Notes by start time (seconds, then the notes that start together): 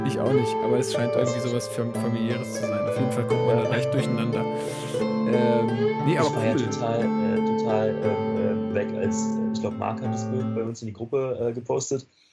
Already playing: A2 E4 G4
0.26 A4
0.60 G4
0.77 G4
0.94 D5
1.27 C5
1.94 A2 E5
2.30 C5
2.55 C#5
2.63 D5
2.87 B4
2.96 A2 C5
3.29 B2 A4
3.65 C3 D5
3.97 D3 A3 C4 F4 C5
4.33 A4
4.68 C5
4.94 B4
4.99 A3 C5
5.33 A4
5.68 G#4
5.88 A4
5.99 D3
6.33 G4
6.67 C4
6.99 A3 A4
7.36 A4
7.69 G4
8.02 A2 A3 C4 G4 A4
8.36 C4
8.70 G4
9.04 A3
9.71 C4
10.04 A2 G4
10.40 C4